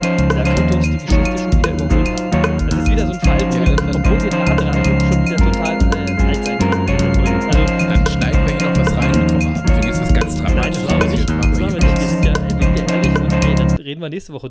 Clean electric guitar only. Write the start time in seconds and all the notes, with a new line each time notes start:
0.02 F3 C#4 D#4 C5
0.44 F3 C#4 D#4 C5
1.08 F#3 D#4 F4
1.12 C#5
1.90 F#3 D#4 F4 C5
2.32 F#3 D#4 F4 C#5
3.22 F3 C#4 D#4
3.27 C5
4.04 F3 C#4 D#4 C5
4.30 F3 C#4 D#4 C5
4.71 F3 C#4 D#4
4.76 C5
5.37 G#3 C4 F4
5.41 A#4
6.17 G#3 C4 F4 G#4
6.59 G#3 C4 F4 A#4
6.86 C3 G#3 F4 C#5
7.24 G#3 C4 F4 A#4
7.50 F3 C#4 D#4
7.55 C5
8.32 F3 C#4 D#4 C5
8.59 F3 C#4 D#4 C5
9.00 F3 C#4 D#4 C5
9.65 F#3 D#4 F4
9.69 C#5
10.46 F#3 D#4 F4 C5
10.88 F#3 D#4 F4 C#5
11.78 F3 C#4 D#4
11.83 C5
12.60 F3 C#4 D#4 C5
12.86 F3 C#4 D#4 C5
13.28 F3 C#4 D#4
13.32 C5